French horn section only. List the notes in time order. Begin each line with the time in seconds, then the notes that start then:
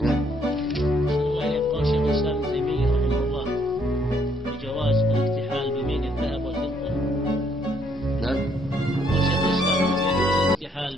Already playing: D4
0.25 E4
0.42 D4
0.75 F#4
1.09 A4
1.42 B4
1.75 A4
2.10 G#4
2.45 F#4
2.77 G#4
3.46 F#4
3.79 G#4
5.13 F#4
5.49 G#4
5.84 F#4
6.17 E4
6.54 D4
6.90 D4
7.64 C#4
9.45 C#4 F#4
9.80 C#4 F#4
10.48 C#4 F#4